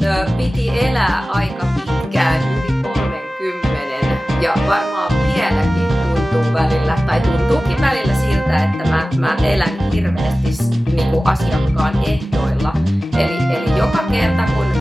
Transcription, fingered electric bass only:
0.00 D#2
0.28 A#1
0.54 C2
0.81 C2
1.35 A#1
1.62 C2
1.88 C2
2.03 muted fingered electric bass stroke
2.15 C3
2.69 C3
2.84 muted fingered electric bass stroke
2.96 C2
3.64 C2
4.02 C2
4.29 C2
4.56 C2
5.09 C2
5.38 muted fingered electric bass stroke
5.51 G2
5.63 F2
5.89 C2
6.31 A#2
6.58 C2
6.97 C2
7.11 A#1
7.24 C2
7.66 C2
7.77 C2
7.92 muted fingered electric bass stroke
8.05 C2
8.46 D#2
8.58 G2
8.85 D#2
9.12 C3
9.39 C2
9.80 G2
9.92 F2
10.19 C2
10.60 A#2
10.86 C2
11.25 C2
11.40 A#1
11.52 C2
11.94 C2
12.06 C2
12.32 C2
12.74 D#2
12.86 G2
13.13 D#2
13.28 muted fingered electric bass stroke
13.39 C3
13.67 C2
13.94 muted fingered electric bass stroke
14.08 G2
14.21 F2
14.47 C2

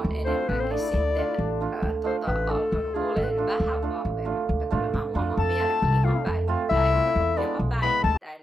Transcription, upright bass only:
0.04 D2
0.49 A1
0.94 D2
1.38 A1
1.82 D2
2.27 A1
2.72 D2
3.16 A1
3.60 D2
4.05 A1
4.49 D2
4.72 A2
4.94 G#2
5.15 F2
5.37 F2
5.82 C2
6.27 F2
6.71 C2
7.16 E2
7.59 B1
8.04 D2

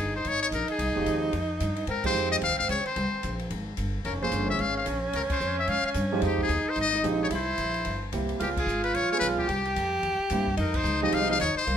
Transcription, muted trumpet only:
Already playing: G#4
0.16 C5
0.28 C#5
0.42 C#5
0.54 A#4
0.71 G#4
1.90 A#4
2.06 C5
2.32 D#5
2.44 F5
2.59 F5
2.70 C#5
2.87 C5
4.06 A#4
4.22 C5
4.50 E5
4.61 F5
4.77 F5
5.16 A#4
5.32 C5
5.59 E5
5.69 F5
5.86 F5
6.27 G4
6.42 G#4
6.69 C5
6.81 D#5
7.23 C#5
7.35 C5
8.42 G4
8.59 G#4
8.84 B4
8.95 C#5
9.12 C#5
9.20 B4
9.39 G4
10.60 A#4
10.76 C5
11.04 D#5
11.14 F5
11.31 F5
11.41 C#5
11.57 C5

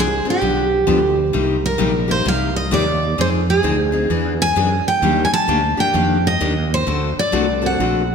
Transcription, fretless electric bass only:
Already playing: C2
0.25 muted fretless electric bass stroke
0.42 B1
0.87 D2
1.34 C2
1.80 A#1
2.25 C2
2.72 D#2
3.18 F2
3.64 D2
4.09 E2
4.56 F#2
4.85 muted fretless electric bass stroke
5.02 D#2
5.31 muted fretless electric bass stroke
5.47 D2
5.77 muted fretless electric bass stroke
5.94 F2
6.41 D#2
6.87 D2
7.33 C2
7.79 A#1

